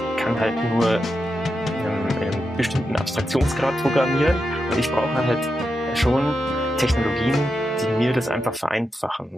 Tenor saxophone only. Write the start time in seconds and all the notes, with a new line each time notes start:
Already playing: C4
0.35 A#3
0.56 A#3
0.79 A3
3.44 F4
4.75 D#4
5.62 A#3
6.06 C4
6.93 A#3
7.37 A3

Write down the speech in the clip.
kann halt nur in einem, in einem bestimmten Abstraktionsgrad programmieren und ich brauche halt schon Technologien, die mir das einfach vereinfachen.